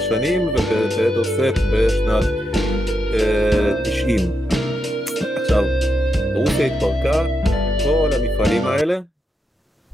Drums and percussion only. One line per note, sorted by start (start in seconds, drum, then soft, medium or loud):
0.25 closed hi-hat soft
0.58 snare medium
0.58 closed hi-hat medium
0.91 closed hi-hat medium
1.24 closed hi-hat soft
1.56 kick medium
1.56 closed hi-hat medium
1.89 closed hi-hat soft
2.22 kick medium
2.22 closed hi-hat medium
2.54 snare medium
2.54 closed hi-hat medium
2.87 closed hi-hat soft
3.19 closed hi-hat medium
3.52 kick medium
3.52 closed hi-hat medium
3.85 closed hi-hat medium
4.18 closed hi-hat soft
4.51 snare medium
4.51 closed hi-hat medium
4.84 closed hi-hat medium
5.16 closed hi-hat medium
5.48 kick medium
5.48 closed hi-hat medium
5.81 closed hi-hat medium
6.13 kick medium
6.13 closed hi-hat soft
6.46 snare medium
6.46 closed hi-hat medium
6.80 closed hi-hat soft
7.13 closed hi-hat soft
7.46 kick medium
7.46 closed hi-hat medium
7.79 closed hi-hat medium
8.12 closed hi-hat soft
8.45 snare medium
8.45 closed hi-hat medium
8.78 closed hi-hat medium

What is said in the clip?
שנים וביתר שאת בשנת אה, 90 עכשיו, רוסיה התפרקה, כל המפעלים האלה,